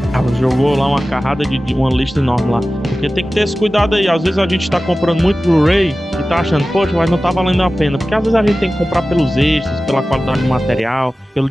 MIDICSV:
0, 0, Header, 1, 6, 480
1, 0, Start_track
1, 0, Key_signature, 0, "major"
1, 0, Tempo, 937500
1, 18, Time_signature, 4, 2, 24, 8
1, 5530, End_track
2, 0, Start_track
2, 0, Title_t, "Lead electric guitar"
2, 0, Program_c, 0, 29
2, 2416, Note_on_c, 0, 76, 109
2, 2657, Note_off_c, 0, 76, 0
2, 2659, Note_on_c, 0, 74, 98
2, 2893, Note_off_c, 0, 74, 0
2, 2899, Note_on_c, 0, 74, 103
2, 3382, Note_on_c, 0, 71, 77
2, 3393, Note_off_c, 0, 74, 0
2, 3724, Note_off_c, 0, 71, 0
2, 4339, Note_on_c, 0, 77, 115
2, 4577, Note_off_c, 0, 77, 0
2, 4580, Note_on_c, 0, 76, 98
2, 4813, Note_off_c, 0, 76, 0
2, 4819, Note_on_c, 0, 76, 102
2, 5279, Note_off_c, 0, 76, 0
2, 5298, Note_on_c, 0, 72, 76
2, 5530, Note_off_c, 0, 72, 0
2, 5530, End_track
3, 0, Start_track
3, 0, Title_t, "Ambient pad"
3, 0, Program_c, 1, 92
3, 0, Note_on_c, 1, 69, 68
3, 15, Note_on_c, 1, 52, 76
3, 16, Note_on_c, 1, 72, 70
3, 17, Note_on_c, 1, 79, 82
3, 1918, Note_off_c, 1, 69, 0
3, 1918, Note_off_c, 1, 72, 0
3, 1918, Note_off_c, 1, 79, 0
3, 1936, Note_on_c, 1, 71, 70
3, 1936, Note_on_c, 1, 79, 84
3, 1937, Note_on_c, 1, 74, 69
3, 3838, Note_off_c, 1, 71, 0
3, 3838, Note_off_c, 1, 74, 0
3, 3857, Note_on_c, 1, 69, 68
3, 3857, Note_on_c, 1, 72, 72
3, 5516, Note_off_c, 1, 52, 0
3, 5521, Note_off_c, 1, 72, 0
3, 5530, Note_off_c, 1, 69, 0
3, 5530, Note_off_c, 1, 79, 0
3, 5530, End_track
4, 0, Start_track
4, 0, Title_t, "Tine electric piano"
4, 0, Program_c, 2, 4
4, 0, Control_c, 2, 64, 127
4, 12, Note_on_c, 2, 55, 79
4, 17, Note_on_c, 2, 57, 72
4, 22, Note_on_c, 2, 62, 72
4, 24, Control_c, 2, 64, 0
4, 27, Note_on_c, 2, 64, 87
4, 119, Control_c, 2, 64, 127
4, 1187, Note_off_c, 2, 55, 0
4, 1190, Note_off_c, 2, 57, 0
4, 1192, Note_off_c, 2, 62, 0
4, 1195, Note_off_c, 2, 64, 0
4, 1214, Note_on_c, 2, 55, 90
4, 1217, Note_on_c, 2, 57, 84
4, 1220, Note_on_c, 2, 62, 81
4, 1223, Note_on_c, 2, 67, 98
4, 1381, Note_off_c, 2, 55, 0
4, 1382, Note_off_c, 2, 57, 0
4, 1384, Note_off_c, 2, 62, 0
4, 1385, Note_off_c, 2, 67, 0
4, 1930, Note_on_c, 2, 55, 79
4, 1935, Note_on_c, 2, 59, 72
4, 1940, Note_on_c, 2, 62, 70
4, 1944, Control_c, 2, 64, 0
4, 1945, Note_on_c, 2, 64, 84
4, 2030, Control_c, 2, 64, 127
4, 3106, Note_off_c, 2, 55, 0
4, 3109, Note_off_c, 2, 59, 0
4, 3111, Note_off_c, 2, 62, 0
4, 3114, Note_off_c, 2, 64, 0
4, 3134, Note_on_c, 2, 55, 94
4, 3136, Note_on_c, 2, 59, 83
4, 3139, Note_on_c, 2, 62, 85
4, 3142, Note_on_c, 2, 67, 99
4, 3301, Note_off_c, 2, 55, 0
4, 3302, Note_off_c, 2, 59, 0
4, 3303, Note_off_c, 2, 62, 0
4, 3305, Note_off_c, 2, 67, 0
4, 3851, Note_on_c, 2, 55, 79
4, 3856, Note_on_c, 2, 57, 72
4, 3861, Note_on_c, 2, 62, 73
4, 3866, Control_c, 2, 64, 0
4, 3866, Note_on_c, 2, 52, 90
4, 3958, Control_c, 2, 64, 127
4, 5027, Note_off_c, 2, 55, 0
4, 5030, Note_off_c, 2, 57, 0
4, 5032, Note_off_c, 2, 62, 0
4, 5035, Note_off_c, 2, 52, 0
4, 5055, Note_on_c, 2, 55, 91
4, 5057, Note_on_c, 2, 57, 82
4, 5060, Note_on_c, 2, 62, 85
4, 5063, Note_on_c, 2, 67, 99
4, 5221, Note_off_c, 2, 55, 0
4, 5223, Note_off_c, 2, 57, 0
4, 5224, Note_off_c, 2, 62, 0
4, 5225, Note_off_c, 2, 67, 0
4, 5530, End_track
5, 0, Start_track
5, 0, Title_t, "Slap bass"
5, 0, Program_c, 3, 36
5, 0, Note_on_c, 3, 36, 80
5, 210, Note_off_c, 3, 36, 0
5, 259, Note_on_c, 3, 36, 91
5, 690, Note_off_c, 3, 36, 0
5, 739, Note_on_c, 3, 36, 82
5, 1051, Note_off_c, 3, 36, 0
5, 1102, Note_on_c, 3, 40, 78
5, 1188, Note_off_c, 3, 40, 0
5, 1217, Note_on_c, 3, 36, 96
5, 1697, Note_off_c, 3, 36, 0
5, 1697, Note_on_c, 3, 40, 86
5, 1789, Note_off_c, 3, 40, 0
5, 2179, Note_on_c, 3, 40, 94
5, 2609, Note_off_c, 3, 40, 0
5, 2658, Note_on_c, 3, 40, 81
5, 3089, Note_off_c, 3, 40, 0
5, 3137, Note_on_c, 3, 38, 96
5, 3229, Note_off_c, 3, 38, 0
5, 3262, Note_on_c, 3, 40, 90
5, 3348, Note_off_c, 3, 40, 0
5, 3502, Note_on_c, 3, 40, 82
5, 3588, Note_off_c, 3, 40, 0
5, 3618, Note_on_c, 3, 36, 76
5, 4049, Note_off_c, 3, 36, 0
5, 4098, Note_on_c, 3, 36, 97
5, 4529, Note_off_c, 3, 36, 0
5, 4578, Note_on_c, 3, 36, 84
5, 4890, Note_off_c, 3, 36, 0
5, 4942, Note_on_c, 3, 40, 82
5, 5028, Note_off_c, 3, 40, 0
5, 5182, Note_on_c, 3, 31, 92
5, 5489, Note_off_c, 3, 31, 0
5, 5530, End_track
6, 0, Start_track
6, 0, Title_t, "Drums"
6, 19, Note_on_c, 9, 36, 116
6, 20, Note_on_c, 9, 42, 49
6, 70, Note_off_c, 9, 36, 0
6, 71, Note_off_c, 9, 42, 0
6, 144, Note_on_c, 9, 42, 25
6, 195, Note_off_c, 9, 42, 0
6, 259, Note_on_c, 9, 42, 88
6, 310, Note_off_c, 9, 42, 0
6, 383, Note_on_c, 9, 42, 52
6, 434, Note_off_c, 9, 42, 0
6, 499, Note_on_c, 9, 38, 119
6, 499, Note_on_c, 9, 42, 47
6, 551, Note_off_c, 9, 38, 0
6, 551, Note_off_c, 9, 42, 0
6, 623, Note_on_c, 9, 42, 25
6, 675, Note_off_c, 9, 42, 0
6, 738, Note_on_c, 9, 42, 87
6, 789, Note_off_c, 9, 42, 0
6, 862, Note_on_c, 9, 42, 49
6, 863, Note_on_c, 9, 36, 62
6, 913, Note_off_c, 9, 42, 0
6, 914, Note_off_c, 9, 36, 0
6, 977, Note_on_c, 9, 42, 50
6, 979, Note_on_c, 9, 36, 122
6, 1028, Note_off_c, 9, 42, 0
6, 1030, Note_off_c, 9, 36, 0
6, 1102, Note_on_c, 9, 42, 27
6, 1153, Note_off_c, 9, 42, 0
6, 1218, Note_on_c, 9, 42, 87
6, 1269, Note_off_c, 9, 42, 0
6, 1343, Note_on_c, 9, 42, 51
6, 1394, Note_off_c, 9, 42, 0
6, 1458, Note_on_c, 9, 38, 114
6, 1458, Note_on_c, 9, 42, 49
6, 1509, Note_off_c, 9, 38, 0
6, 1509, Note_off_c, 9, 42, 0
6, 1583, Note_on_c, 9, 42, 25
6, 1634, Note_off_c, 9, 42, 0
6, 1699, Note_on_c, 9, 42, 89
6, 1750, Note_off_c, 9, 42, 0
6, 1823, Note_on_c, 9, 42, 51
6, 1874, Note_off_c, 9, 42, 0
6, 1938, Note_on_c, 9, 36, 111
6, 1939, Note_on_c, 9, 42, 49
6, 1989, Note_off_c, 9, 36, 0
6, 1990, Note_off_c, 9, 42, 0
6, 2063, Note_on_c, 9, 42, 25
6, 2115, Note_off_c, 9, 42, 0
6, 2179, Note_on_c, 9, 42, 88
6, 2230, Note_off_c, 9, 42, 0
6, 2303, Note_on_c, 9, 42, 51
6, 2354, Note_off_c, 9, 42, 0
6, 2417, Note_on_c, 9, 38, 115
6, 2417, Note_on_c, 9, 42, 50
6, 2469, Note_off_c, 9, 38, 0
6, 2469, Note_off_c, 9, 42, 0
6, 2542, Note_on_c, 9, 42, 24
6, 2593, Note_off_c, 9, 42, 0
6, 2658, Note_on_c, 9, 36, 105
6, 2658, Note_on_c, 9, 42, 86
6, 2709, Note_off_c, 9, 36, 0
6, 2710, Note_off_c, 9, 42, 0
6, 2783, Note_on_c, 9, 42, 46
6, 2834, Note_off_c, 9, 42, 0
6, 2898, Note_on_c, 9, 36, 117
6, 2899, Note_on_c, 9, 42, 49
6, 2949, Note_off_c, 9, 36, 0
6, 2950, Note_off_c, 9, 42, 0
6, 3023, Note_on_c, 9, 42, 25
6, 3074, Note_off_c, 9, 42, 0
6, 3137, Note_on_c, 9, 42, 87
6, 3189, Note_off_c, 9, 42, 0
6, 3262, Note_on_c, 9, 42, 48
6, 3313, Note_off_c, 9, 42, 0
6, 3378, Note_on_c, 9, 38, 110
6, 3378, Note_on_c, 9, 42, 49
6, 3429, Note_off_c, 9, 38, 0
6, 3429, Note_off_c, 9, 42, 0
6, 3502, Note_on_c, 9, 42, 24
6, 3554, Note_off_c, 9, 42, 0
6, 3619, Note_on_c, 9, 42, 83
6, 3670, Note_off_c, 9, 42, 0
6, 3742, Note_on_c, 9, 42, 51
6, 3793, Note_off_c, 9, 42, 0
6, 3858, Note_on_c, 9, 36, 115
6, 3858, Note_on_c, 9, 42, 49
6, 3909, Note_off_c, 9, 42, 0
6, 3910, Note_off_c, 9, 36, 0
6, 3982, Note_on_c, 9, 42, 24
6, 4033, Note_off_c, 9, 42, 0
6, 4098, Note_on_c, 9, 42, 86
6, 4149, Note_off_c, 9, 42, 0
6, 4222, Note_on_c, 9, 42, 49
6, 4273, Note_off_c, 9, 42, 0
6, 4339, Note_on_c, 9, 38, 111
6, 4339, Note_on_c, 9, 42, 47
6, 4390, Note_off_c, 9, 38, 0
6, 4390, Note_off_c, 9, 42, 0
6, 4463, Note_on_c, 9, 42, 23
6, 4514, Note_off_c, 9, 42, 0
6, 4579, Note_on_c, 9, 42, 83
6, 4630, Note_off_c, 9, 42, 0
6, 4704, Note_on_c, 9, 42, 49
6, 4755, Note_off_c, 9, 42, 0
6, 4818, Note_on_c, 9, 36, 113
6, 4820, Note_on_c, 9, 42, 50
6, 4870, Note_off_c, 9, 36, 0
6, 4871, Note_off_c, 9, 42, 0
6, 4943, Note_on_c, 9, 42, 25
6, 4994, Note_off_c, 9, 42, 0
6, 5060, Note_on_c, 9, 42, 86
6, 5111, Note_off_c, 9, 42, 0
6, 5184, Note_on_c, 9, 42, 51
6, 5235, Note_off_c, 9, 42, 0
6, 5300, Note_on_c, 9, 38, 105
6, 5300, Note_on_c, 9, 42, 48
6, 5351, Note_off_c, 9, 38, 0
6, 5351, Note_off_c, 9, 42, 0
6, 5423, Note_on_c, 9, 42, 24
6, 5474, Note_off_c, 9, 42, 0
6, 5530, End_track
0, 0, End_of_file